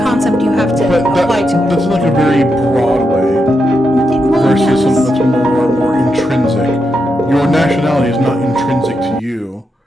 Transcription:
Already playing: C3 G#3 D#4 A#4 D#5 G#5 A#5
0.10 C4 G#5
0.22 G#3 D#5 G#5
0.34 A#4
0.41 D#4
0.46 D#5 G#5
0.58 A#2 C#5
0.69 C#4 C#5 F5
0.80 A#4
0.93 C#5 F5
1.05 C#4 A#5
1.17 C#5 F5
1.30 A#4
1.38 C#4 C#5 F5
1.52 F3 F5
1.66 C#4 C#5 F5
1.77 A#4
1.90 C#5 F5
2.02 A#2 C#5
2.14 C#5 G5
2.18 C#4
2.26 G4
2.39 C#5 G5
2.52 C#4 G5
2.63 C#5 G5
2.75 G4
2.82 C#4
2.87 C#5 G5
2.98 A#3 G5
3.10 C#5 G5
3.15 C#4
3.22 G4
3.35 C#5 G5
3.48 C3 D#5
3.59 D#5 G5
3.64 D#4
3.72 G4
3.84 D#5 G5
3.97 D#4 G5
4.10 D#5 G5
4.23 G4
4.30 D#4
4.34 D#5 G5
4.46 G3 G5
4.59 D#4 D#5 G5
4.71 G4
4.84 D#5 G5
4.96 C3 D#5
5.08 D#5 G#5
5.12 D#4
5.20 A#4
5.33 D#5 G#5
5.45 D#4 A#5
5.57 D#5 G#5
5.69 A#4
5.77 D#4 D#5 G#5
5.94 C4 G#5
6.06 D#5 G#5
6.10 D#4
6.18 A#4
6.31 D#5 G#5
6.44 A#2 C#5
6.56 C#5 F5
6.61 C#4
6.69 A#4
6.81 C#5 F5
6.93 C#4 A#5
7.06 C#5 F5
7.19 A#4
7.28 C#4
7.32 C#5 F5
7.45 F3 F5
7.57 C#5 F5
7.62 C#4
7.71 A#4
7.84 C#5 F5
7.99 A#2 C#5
8.12 C#5 G5
8.17 C#4
8.27 A#4
8.42 C#5 G5
8.55 C#4 A#5
8.69 C#5 G5
8.84 A#4
8.93 C#4
8.97 C#5 G5
9.11 A#3 G5

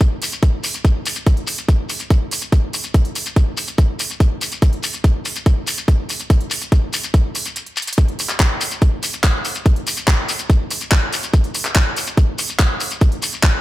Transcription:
0.01 kick, closed hi-hat, shekere
0.22 open hi-hat, shekere
0.32 closed hi-hat, shekere
0.43 kick, closed hi-hat, shekere
0.64 open hi-hat, shekere
0.74 closed hi-hat, shekere
0.85 kick, closed hi-hat, shekere
1.06 open hi-hat, shekere
1.16 closed hi-hat, shekere
1.27 kick, closed hi-hat, shekere
1.37 closed hi-hat
1.47 open hi-hat, shekere
1.58 closed hi-hat, shekere
1.69 kick, closed hi-hat, shekere
1.89 open hi-hat, shekere
2.00 closed hi-hat, shekere
2.10 kick, closed hi-hat, shekere
2.31 open hi-hat, shekere
2.41 closed hi-hat, shekere
2.52 kick, closed hi-hat, shekere
2.73 open hi-hat, shekere
2.84 closed hi-hat, shekere
2.94 kick, closed hi-hat, shekere
3.05 closed hi-hat
3.15 open hi-hat, shekere
3.26 closed hi-hat, shekere
3.36 kick, closed hi-hat, shekere
3.57 open hi-hat, shekere
3.68 closed hi-hat, shekere
3.78 kick, closed hi-hat, shekere
3.99 open hi-hat, shekere
4.10 closed hi-hat, shekere
4.20 kick, closed hi-hat, shekere
4.41 open hi-hat, shekere
4.52 closed hi-hat, shekere
4.62 kick, closed hi-hat, shekere
4.73 closed hi-hat
4.83 open hi-hat, shekere
4.94 closed hi-hat, shekere
5.04 kick, closed hi-hat, shekere
5.25 open hi-hat, shekere
5.36 closed hi-hat, shekere
5.46 kick, closed hi-hat, shekere
5.67 open hi-hat, shekere
5.78 closed hi-hat, shekere
5.88 kick, closed hi-hat, shekere
6.09 open hi-hat, shekere
6.20 closed hi-hat, shekere
6.30 kick, closed hi-hat, shekere
6.41 closed hi-hat
6.50 open hi-hat, shekere
6.61 closed hi-hat, shekere
6.72 kick, closed hi-hat, shekere
6.93 open hi-hat, shekere
7.03 closed hi-hat, shekere
7.14 kick, closed hi-hat, shekere
7.35 open hi-hat, shekere
7.45 closed hi-hat, shekere
7.56 closed hi-hat, shekere
7.66 closed hi-hat
7.76 closed hi-hat, shekere
7.82 closed hi-hat
7.87 closed hi-hat, shekere
7.93 closed hi-hat
7.98 kick, closed hi-hat, shekere
8.08 closed hi-hat
8.19 open hi-hat, shekere
8.29 clap, closed hi-hat, shekere
8.40 kick, clap, closed hi-hat, shekere
8.61 open hi-hat, shekere
8.71 closed hi-hat, shekere
8.82 kick, closed hi-hat, shekere
9.03 open hi-hat, shekere
9.13 closed hi-hat, shekere
9.24 kick, clap, closed hi-hat, shekere
9.45 open hi-hat, shekere
9.55 closed hi-hat, shekere
9.65 kick, closed hi-hat, shekere
9.76 closed hi-hat
9.87 open hi-hat, shekere
9.97 closed hi-hat, shekere
10.08 kick, clap, closed hi-hat, shekere
10.29 open hi-hat, shekere
10.39 closed hi-hat, shekere
10.50 kick, closed hi-hat, shekere
10.71 open hi-hat, shekere
10.81 closed hi-hat, shekere
10.92 kick, clap, closed hi-hat, shekere
11.13 open hi-hat, shekere
11.23 closed hi-hat, shekere
11.34 kick, closed hi-hat, shekere
11.44 closed hi-hat
11.55 open hi-hat, shekere
11.65 clap, closed hi-hat, shekere
11.75 kick, clap, closed hi-hat, shekere
11.96 open hi-hat, shekere
12.07 closed hi-hat, shekere
12.17 kick, closed hi-hat, shekere
12.38 open hi-hat, shekere
12.49 closed hi-hat, shekere
12.59 kick, clap, closed hi-hat, shekere
12.80 open hi-hat, shekere
12.91 closed hi-hat, shekere
13.01 kick, closed hi-hat, shekere
13.12 closed hi-hat
13.22 open hi-hat, shekere
13.33 closed hi-hat, shekere
13.42 kick, clap, closed hi-hat, shekere

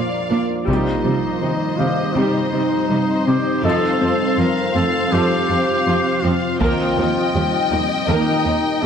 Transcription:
Already playing: F3 A#3 F4 D5 F5
0.31 A#2 A#3 D4 A#4
0.67 C3 G3 C4 D#4 G4 C5 D#5, taiko
1.05 C3 G3 C4
1.41 C3 D#3 G3 D#4
1.79 C3 D#3 G3 C4 G4 F5
2.16 C3 G3 D#4 G4
2.53 C3 G3 C4
2.90 C3 G3 D#4
3.27 C3 G3 C4 G4
3.64 F2 F3 F4 A4 D#5 F5
4.01 F2 F3 C4
4.38 F2 F3 C4 F4 A#4
4.75 F2 F3 A3 C4 A4
5.12 F2 F3 G4 A4
5.49 F2 F3 C4 F4
5.86 F2 F3 C4 F4
6.23 F2 F3 C4 F4
6.60 D#2 D#3 A#3 D#4 F4 G4 A#4 D#5 G5, taiko
6.97 D#2 A#3 D#4
7.35 D#2 G3 A#3 G4
7.71 D#2 G3 A#3 D#4
8.08 D#2 D#3 A#3 D#4 A#4
8.45 D#2 A#3 D#4

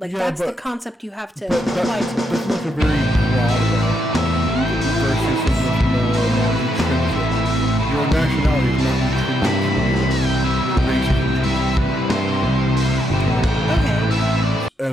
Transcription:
1.51 snare
1.67 snare
1.83 snare
2.00 snare
2.17 snare
2.34 snare
2.50 snare
2.81 A1 A2 E3 A3 C4 E4 G5, kick, open hi-hat
3.15 kick
3.47 E3 A3 C4 E4 E5, open hi-hat
3.83 D5
4.12 E2 A2 E3 A3 C4 E4, snare, open hi-hat
4.17 E5
4.48 A1 G5
4.81 open hi-hat
5.12 A3 C4 E4
5.45 A1 A2 E3 A3 C4 E4 E5, kick, open hi-hat
5.81 kick
6.11 E3 A3 C4 E4, open hi-hat
6.17 C5
6.49 B4
6.78 E2 A2 E3 A3 C4 E4 C5, snare, open hi-hat
7.11 A1 E5
7.30 snare
7.45 open hi-hat
7.79 A3 C4 E4
8.11 C2 C3 E3 G3 C4 E4 C6, kick, open hi-hat
8.45 kick
8.77 E3 G3 C4 E4 A5, open hi-hat
9.13 G5
9.42 G2 C3 E3 G3 C4 E4 B5, snare, open hi-hat
9.76 C2
9.95 snare
10.11 G5, open hi-hat
10.43 G3 C4 E4 E5
10.76 C2 C3 E3 G3 C4 E4 G5, kick, open hi-hat
11.10 kick
11.43 E3 G3 C4 E4 E5, open hi-hat
11.77 B4, kick
12.10 G2 C3 E3 G3 C4 E4 C5, snare, open hi-hat
12.43 C2
12.77 open hi-hat
13.10 G1 G3 C4 E4
13.26 A1
13.43 A1 A2 E3 A3 C4 E4 G5, kick, crash
13.77 kick
14.09 E3 A3 C4 E4 E5, open hi-hat
14.44 D5

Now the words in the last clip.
Like Yeah, that's but- the concept you have to that- apply to it. That's in like a very broad way well, versus yes. something that's more more intrinsic. Your nationality is not intrinsic to you. Your race is intrinsic to you. okay. Uh,